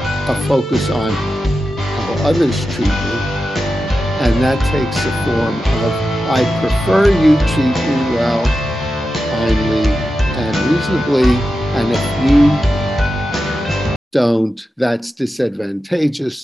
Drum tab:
CC |----------------|x---------------|----------------|----------------|
HH |o-o-o-o-o-o-----|----o---o---o---|o---o---o---o---|o---o---o---o---|
SD |----o------ooooo|----o-------o---|----o-------o---|----o-------o---|
FT |----------------|----------------|----------------|----------------|
BD |--------o-------|o-----o-o-o-----|o-----o-o-o-----|o-----o-o-o-----|

CC |----------------|
HH |o---o---o---o---|
SD |----o-------o-o-|
FT |---------------o|
BD |o-----o-o-o-----|